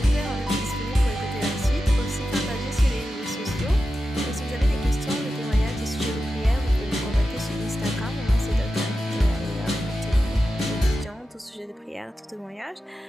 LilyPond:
<<
  \new Staff \with { instrumentName = "Grand piano" } { \time 4/4 \key d \major \tempo 4 = 131 r8 g''8 b''8 b''8 g''8 g''4 d''8~ | d''2.~ d''8 r8 | r1 | r1 |
r1 | r1 | r1 | }
  \new Staff \with { instrumentName = "Steel-string acoustic guitar" } { \time 4/4 \key d \major <g b d' b'>8 <g b d' b'>16 <b d' b'>16 <g b d' b'>16 <b d' b'>16 <g b d' b'>8. <b d' b'>16 <g b d' b'>16 <b d' b'>16 <g b d' b'>8 <g b d' b'>8 | <g b d' b'>8 <g b d' b'>16 <b d' b'>16 <g b d' b'>16 <b d' b'>16 <g b d' b'>8. <b d' b'>16 <g b d' b'>16 <b d' b'>16 <g b d' b'>8 <g b d' b'>8 | <d d' fis' a'>16 <d' fis' a'>8. <d d' fis' a'>16 <d' fis' a'>16 <d d' fis' a'>8. <d' fis' a'>16 <d d' fis' a'>8 <d d' fis' a'>8 <d d' fis' a'>16 <d' fis' a'>16 | <d d' fis' a'>16 <d' fis' a'>8. <d d' fis' a'>16 <d' fis' a'>16 <d d' fis' a'>8. <d' fis' a'>16 <d d' fis' a'>8 <d d' fis' a'>8 <a b cis' e'>16 <b cis' e'>16 |
<a, a b cis' e'>16 <b cis' e'>8. <a, a b cis' e'>8 <a b cis' e'>8. <b cis' e'>16 <a b cis' e'>8 <a, a b cis' e'>8 <a b cis' e'>16 <b cis' e'>16 | <a, a b cis' e'>16 <b cis' e'>8. <a, a b cis' e'>8 <a b cis' e'>8. <b cis' e'>16 <a b cis' e'>8 <a, a b cis' e'>8 <d d' fis' a'>8 | r1 | }
  \new Staff \with { instrumentName = "Overdriven electric guitar" } { \time 4/4 \key d \major <g b d' b'>4 <g b d' b'>8 <b d' b'>8 <g b d' b'>4 <g b d' b'>8 <b d' b'>8 | <g b d' b'>4 <g b d' b'>8 <b d' b'>8 <g b d' b'>4 <g b d' b'>8 <b d' b'>8 | <d a d' fis'>4. <a d' fis'>8 <d a d' fis'>8 <a d' fis'>8 <d a d' fis'>8 <a d' fis'>8 | <d a d' fis'>4. <a d' fis'>8 <d a d' fis'>8 <a d' fis'>8 <d a d' fis'>8 <a, e a cis' e'>8 |
<a, e a cis' e'>4. <a cis' e'>8 <a, e a cis' e'>8 <a cis' e'>8 <e a cis' e'>8 <a cis' e'>8 | <a, e a cis' e'>4. <a cis' e'>8 <a, e a cis' e'>8 <a cis' e'>8 <e a cis' e'>8 <d d' fis' a'>8 | r1 | }
  \new Staff \with { instrumentName = "Picked electric bass" } { \clef bass \time 4/4 \key d \major g,,2 g,,8 g,,4 g,,8 | g,,2 b,,8 r4 a,,8 | d,2 d,8 d4. | a,,8 d,4. cis,8 b,,4 a,,16 r16 |
a,,2 a,,8 a,4. | e,8 a,,4. fis,,8 a,,4 d,8 | r1 | }
  \new DrumStaff \with { instrumentName = "Drums" } \drummode { \time 4/4 <cymc bd>4 <cymc sn>4 <cymc bd>4 <cymc sn>8 bd8 | <cymc bd>4 <cymc sn>4 <cymc bd>4 sn8 toml16 tomfh16 | <hho bd>8 hho8 <hho sn>8 hho8 <hho bd>8 <hho bd>8 <hho sn>8 hho16 sn16 | <hho bd>16 sn16 hho8 <hho sn>8 hho8 <hho bd>8 <hho bd>8 <hho sn>8 <hho bd>8 |
hho16 sn16 hho8 <hho sn>8 hho8 <hho bd>8 <hho bd>8 <hho sn>8 hho16 sn16 | <hho bd>16 sn16 hho8 <hho sn>8 hho8 <hho bd>8 <hho bd>8 <hho sn>8 <cymc bd>8 | r4 r4 r4 r4 | }
>>